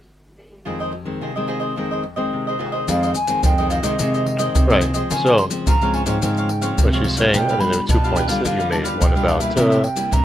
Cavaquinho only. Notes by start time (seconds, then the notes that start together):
0.65 F4 G#4 C5 D#5
0.80 G#4 C5 D#5
0.92 muted cavaquinho stroke
1.21 F4 G#4 C5 D#5
1.36 G#4 C5 D#5
1.47 F4 G#4 C5 D#5
1.60 G#4 C5 D#5
1.76 F4 G#4 C5 D#5
1.91 G#4 C5 D#5
2.03 muted cavaquinho stroke
2.16 G#4 C5 D#5
2.47 G#4 C5 D#5
2.59 F4 G#4 C5 D#5
2.72 G#4 C5 D#5
2.88 F4 G#4 C5 D#5
3.03 G#4 C5 D#5
3.16 muted cavaquinho stroke
3.44 F4 G#4 C5 D#5
3.58 G#4 C5 D#5
3.70 F4 G#4 C5 D#5
3.83 G#4 C5 D#5
4.00 F4 G#4 C5 D#5
4.14 G#4 C5 D#5
4.27 muted cavaquinho stroke
4.39 G#4 C5 D#5
4.70 G#4 C5 D#5
4.82 F4 G#4 C5 D#5
4.94 G#4 C5 D#5
5.10 F4 C5 C#5 F5
5.26 C5 C#5 F5
5.38 muted cavaquinho stroke
5.67 F4 C5 C#5 F5
5.82 C5 C#5 F5
5.94 F4 C5 C#5 F5
6.06 C5 C#5 F5
6.23 F4 C5 C#5 F5
6.38 C5 C#5 F5
6.49 muted cavaquinho stroke
6.61 C5 C#5 F5
6.93 C5 C#5 F5
7.05 F4 C5 C#5 F5
7.18 C5 C#5 F5
7.34 D4 G4 B4 F5
7.49 G4 B4 F5
7.61 muted cavaquinho stroke
7.90 D4 G4 B4 F5
8.04 G4 B4 F5
8.16 D4 G4 B4 F5
8.28 G4 B4 F5
8.44 D4 G4 B4 F5
8.59 G4 B4 F5
8.71 muted cavaquinho stroke
8.84 G4 B4 F5
9.16 G4 B4 F5
9.27 D4 G4 B4 F5
9.40 G4 B4 F5
9.56 E4 A#4 C5 E5
9.70 A#4 C5 E5
9.83 muted cavaquinho stroke
10.11 E4 A#4 C5 E5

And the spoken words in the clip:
the in between, or, and now it's over. Right. So what she's saying, I mean, there are two points that you made. One about uh,